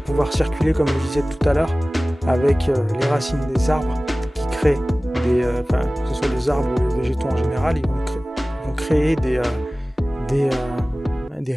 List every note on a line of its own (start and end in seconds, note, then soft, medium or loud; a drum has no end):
0.07 0.26 A1 loud
0.07 0.64 C#4 medium
0.07 0.64 E4 medium
0.07 0.64 A4 medium
0.07 closed hi-hat medium
0.20 closed hi-hat soft
0.34 0.53 A1 loud
0.34 kick medium
0.34 closed hi-hat medium
0.48 closed hi-hat medium
0.61 0.79 C#2 loud
0.61 kick medium
0.61 closed hi-hat medium
0.74 1.31 C#4 medium
0.74 1.31 E4 medium
0.74 1.31 A4 loud
0.74 closed hi-hat medium
0.88 1.06 E2 medium
0.88 snare loud
0.88 clap loud
0.88 closed hi-hat medium
1.01 closed hi-hat medium
1.14 1.33 F#1 medium
1.14 open hi-hat medium
1.28 closed hi-hat medium
1.41 1.60 E2 loud
1.41 2.10 B3 medium
1.41 2.10 E4 medium
1.41 2.10 G#4 loud
1.41 kick loud
1.41 closed hi-hat medium
1.54 closed hi-hat medium
1.68 1.87 E2 loud
1.68 closed hi-hat medium
1.82 closed hi-hat medium
1.95 2.13 E2 loud
1.95 snare loud
1.95 closed hi-hat medium
2.08 closed hi-hat medium
2.21 2.40 E2 medium
2.21 2.78 B3 medium
2.21 2.78 E4 medium
2.21 2.78 G#4 loud
2.21 closed hi-hat medium
2.35 closed hi-hat soft
2.48 2.67 E2 loud
2.48 kick loud
2.48 closed hi-hat medium
2.62 closed hi-hat medium
2.75 2.94 G#2 medium
2.75 closed hi-hat medium
2.88 3.45 B3 medium
2.88 3.45 E4 medium
2.88 3.45 G#4 loud
2.88 closed hi-hat medium
3.02 3.21 B2 loud
3.02 snare loud
3.02 clap loud
3.02 closed hi-hat medium
3.16 closed hi-hat medium
3.28 3.47 G#1 medium
3.28 open hi-hat medium
3.42 closed hi-hat medium
3.55 3.74 A1 loud
3.55 4.24 B3 medium
3.55 4.24 E4 medium
3.55 4.24 A4 loud
3.55 kick loud
3.55 closed hi-hat medium
3.69 closed hi-hat medium
3.82 4.01 A1 loud
3.82 closed hi-hat medium
3.96 closed hi-hat medium
4.09 4.28 A1 loud
4.09 snare loud
4.09 closed hi-hat medium
4.22 closed hi-hat medium
4.35 4.54 A1 loud
4.35 4.93 B3 medium
4.35 4.93 E4 medium
4.35 4.93 A4 loud
4.35 closed hi-hat medium
4.49 closed hi-hat medium
4.62 4.81 A1 loud
4.62 kick medium
4.62 closed hi-hat medium
4.76 closed hi-hat medium
4.89 5.08 B1 medium
4.89 kick medium
4.89 closed hi-hat medium
5.03 5.60 B3 medium
5.03 5.60 E4 medium
5.03 5.60 B4 medium
5.03 closed hi-hat medium
5.16 5.35 D#2 loud
5.16 snare loud
5.16 clap loud
5.16 closed hi-hat medium
5.29 closed hi-hat medium
5.42 5.61 G#1 medium
5.42 open hi-hat medium
5.56 closed hi-hat medium
5.69 5.88 A1 loud
5.69 6.38 B3 medium
5.69 6.38 E4 medium
5.69 6.38 A4 loud
5.69 kick loud
5.69 closed hi-hat medium
5.83 closed hi-hat medium
5.96 6.15 A1 loud
5.96 closed hi-hat medium
6.10 closed hi-hat medium
6.23 6.42 A1 loud
6.23 snare loud
6.23 closed hi-hat medium
6.36 closed hi-hat medium
6.50 6.69 A1 loud
6.50 7.07 B3 medium
6.50 7.07 E4 medium
6.50 7.07 A4 loud
6.50 open hi-hat medium
6.63 closed hi-hat soft
6.77 6.96 A1 loud
6.77 kick loud
6.77 closed hi-hat medium
6.90 closed hi-hat medium
7.03 7.22 C#2 medium
7.03 closed hi-hat medium
7.17 7.74 B3 medium
7.17 7.74 E4 medium
7.17 7.74 A4 loud
7.17 closed hi-hat medium
7.30 7.49 D#2 loud
7.30 closed hi-hat medium
7.30 high tom medium
7.44 closed hi-hat medium
7.44 mid tom medium
7.57 7.76 G#1 medium
7.57 mid tom medium
7.57 open hi-hat medium
7.70 closed hi-hat medium
7.70 floor tom medium
7.84 8.21 A1 loud
7.84 8.18 C#4 medium
7.84 8.18 E4 medium
7.84 8.18 A4 loud
7.84 kick loud
8.24 8.70 C#4 medium
8.24 8.70 E4 medium
8.24 8.70 A4 medium
8.37 8.56 A1 loud
8.37 snare loud
8.64 8.83 A1 medium
8.77 9.69 C#4 medium
8.77 9.69 E4 medium
8.77 9.69 A4 medium
8.91 9.10 A1 loud
8.91 kick medium
9.18 9.36 A1 loud
9.18 kick medium
9.44 9.63 C#2 medium
9.44 snare loud
9.71 9.90 F#1 medium
9.98 10.36 E1 loud
9.98 10.32 B3 medium
9.98 10.32 E4 medium
9.98 10.32 G#4 loud
9.98 kick loud
10.38 10.84 B3 medium
10.38 10.84 E4 medium
10.38 10.84 F#4 medium
10.52 10.71 E1 loud
10.52 snare loud
10.78 10.97 E1 loud
10.78 kick medium
10.92 11.29 B3 medium
10.92 11.29 E4 medium
10.92 11.29 G#4 medium
11.05 11.24 E1 loud
11.05 kick medium